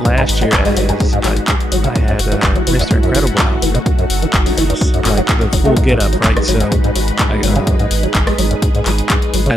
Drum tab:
HH |xxoxxooxxxoxxxox|xxoxxxoxxxoxx-ox|xxoxxooxxxoxxxox|xxoxxxoxxxoxx-ox|
CP |----x-----x-x---|----x-------x---|----x-----x-x---|----x-------x---|
SD |----------------|----------------|----------------|-----r----------|
BD |o---o---o---o---|o---o---o---o---|o---o---o---o-o-|o---o---o---o---|

HH |xxoxxooxxxoxxxox|
CP |----x-----x-x---|
SD |-----r----------|
BD |o---o---o---o---|